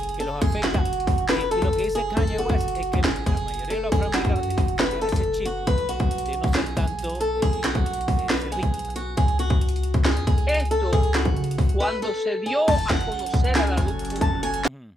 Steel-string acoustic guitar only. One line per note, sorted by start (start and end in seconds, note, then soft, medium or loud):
0.00 0.17 G#4 medium
0.20 0.40 A4 medium
0.41 0.62 G#4 loud
0.64 1.25 F#4 medium
1.29 1.50 B4 medium
1.51 1.92 A4 medium
1.95 2.16 G#4 medium
2.17 2.37 A4 loud
2.39 3.00 F#4 medium
3.04 3.25 G#4 medium
3.26 3.67 G#4 medium
3.70 3.91 A4 medium
3.92 4.12 G#4 loud
4.14 4.76 F#4 medium
4.80 5.00 B4 medium
5.02 5.43 A4 medium
5.45 5.66 F#4 medium
5.67 5.88 B4 loud
5.89 6.51 F#4 medium
6.55 6.75 G#4 medium
6.77 7.18 G#4 medium
7.20 7.41 A4 medium
7.42 7.63 G#4 loud
7.64 8.26 F#4 medium
8.30 8.50 B4 medium
8.52 8.93 G#4 medium
8.96 9.16 F#4 medium
9.17 9.38 G#4 loud
9.39 10.01 F#4 medium
10.05 10.26 G#4 medium
10.27 10.68 G#4 medium
10.71 10.91 A4 medium
10.93 11.13 G#4 loud
11.15 11.76 F#4 medium
11.80 12.01 B4 medium
12.02 12.43 A4 medium
12.46 12.67 G#4 medium
12.68 12.88 A5 medium
12.90 13.51 F#5 medium
13.56 13.76 G#5 medium
13.77 14.18 G#5 medium
14.21 14.42 A5 medium
14.43 14.64 G#5 loud